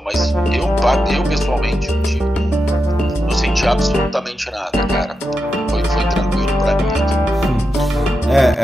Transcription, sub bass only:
0.14 0.58 D2 medium
0.61 1.06 A1 medium
1.09 1.83 G1 medium
1.88 2.18 D2 medium
2.20 2.35 C2 medium
2.36 3.10 D2 medium
3.15 3.59 A1 medium
3.62 3.92 G1 medium
3.94 4.06 G1 medium
4.73 4.85 G1 loud
4.89 5.01 G1 medium
5.68 6.13 A1 medium
6.16 6.89 G1 medium
6.95 7.25 D2 medium
7.27 7.42 A1 medium
7.42 8.16 G1 medium
8.22 8.54 D2 medium

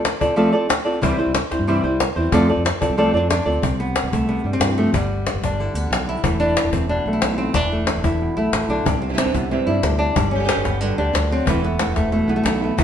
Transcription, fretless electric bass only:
1.02 1.21 C2 loud
1.26 1.39 C2 medium
1.59 1.78 G2 medium
1.83 2.08 C2 medium
2.16 2.29 E2 medium
2.32 2.51 F2 loud
2.56 2.69 F2 medium
2.90 3.08 C2 medium
3.14 3.39 F2 medium
3.46 3.59 D2 medium
3.62 3.94 C2 medium
4.03 4.10 C2 medium
4.12 4.37 C2 medium
4.44 4.57 G2 medium
4.60 4.85 G2 loud
4.93 5.24 G1 medium
5.34 5.40 G1 medium
5.42 5.67 G1 medium
5.74 5.87 D2 medium
5.91 6.16 B1 loud
6.23 6.55 E1 medium
6.65 6.71 E1 medium
6.72 6.98 E1 medium
7.06 7.18 B1 medium
7.22 7.47 B1 loud
7.56 7.86 E1 medium
7.95 8.02 E1 medium
8.03 8.28 E1 medium
8.37 8.49 B1 medium
8.53 8.68 A1 medium
8.69 8.84 B1 medium
8.85 9.17 C2 medium
9.26 9.33 C2 medium
9.34 9.59 C2 medium
9.67 9.80 G2 medium
9.83 10.08 D2 loud
10.16 10.47 G1 medium
10.57 10.63 G1 medium
10.66 10.91 G1 medium
10.98 11.11 D2 medium
11.14 11.39 D2 loud
11.46 11.77 E1 medium
11.87 11.94 E1 medium
11.96 12.21 E1 medium
12.28 12.41 B1 medium
12.45 12.70 B1 loud
12.77 12.84 E1 medium

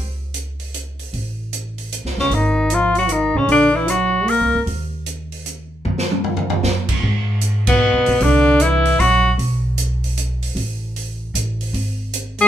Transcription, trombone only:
2.19 2.34 C#3 medium
2.32 2.72 D#3 medium
2.71 2.95 F3 medium
2.96 3.11 F#3 medium
3.10 3.37 D#3 medium
3.35 3.47 C#3 medium
3.48 3.75 D3 medium
3.73 3.88 E3 medium
3.87 4.27 F#3 medium
4.26 4.59 A#3 medium
7.67 8.23 B2 medium
8.22 8.64 D3 medium
8.62 9.03 E3 medium
9.01 9.32 F#3 medium
12.40 12.47 G#3 medium

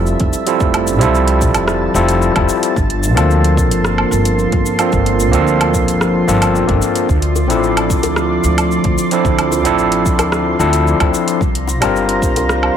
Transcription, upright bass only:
0.00 0.13 F1 medium
0.21 0.29 F1 medium
0.60 1.00 F1 medium
1.00 1.55 C2 medium
1.55 1.89 F1 loud
1.94 2.29 F1 loud
2.36 2.45 F1 medium
2.76 3.17 G1 loud
3.17 3.71 D2 medium
3.71 4.05 G1 loud
4.11 4.45 G1 loud
4.53 4.62 G1 medium
4.93 5.34 G1 medium
5.34 5.88 D2 medium
5.88 6.21 G1 medium
6.28 6.62 G1 loud
6.69 6.78 G1 loud
7.09 7.50 D2 loud
7.50 8.04 A1 loud
8.04 8.37 D2 loud
8.44 8.78 D2 loud
8.85 8.94 D2 medium
9.25 9.65 D2 medium
9.65 10.19 A1 medium
10.19 10.53 D2 loud
10.59 10.94 D2 loud
11.00 11.10 D2 medium
11.41 11.82 C2 medium
11.82 12.36 G1 medium
12.36 12.70 C2 loud

